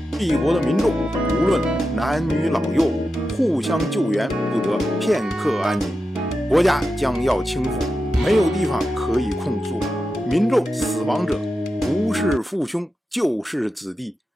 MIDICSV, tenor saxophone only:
0, 0, Header, 1, 2, 480
1, 0, Start_track
1, 0, Tempo, 500835
1, 288, Time_signature, 4, 2, 24, 8
1, 11857, End_track
2, 0, Start_track
2, 0, Title_t, "Tenor saxophone"
2, 0, Program_c, 0, 66
2, 315, Note_on_c, 0, 66, 74
2, 803, Note_on_c, 0, 64, 93
2, 817, Note_off_c, 0, 66, 0
2, 1106, Note_on_c, 0, 68, 115
2, 1120, Note_off_c, 0, 64, 0
2, 1576, Note_off_c, 0, 68, 0
2, 1581, Note_on_c, 0, 64, 97
2, 1721, Note_off_c, 0, 64, 0
2, 4147, Note_on_c, 0, 66, 84
2, 4622, Note_on_c, 0, 63, 87
2, 4637, Note_off_c, 0, 66, 0
2, 4943, Note_on_c, 0, 66, 122
2, 4957, Note_off_c, 0, 63, 0
2, 5406, Note_off_c, 0, 66, 0
2, 5412, Note_on_c, 0, 63, 113
2, 5503, Note_off_c, 0, 63, 0
2, 11857, End_track
0, 0, End_of_file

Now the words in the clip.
敝国的民众无论男女老幼互相救援，不得片刻安宁。国家将要倾覆，没有地方可以控诉。民众死亡者不是父兄，就是子弟，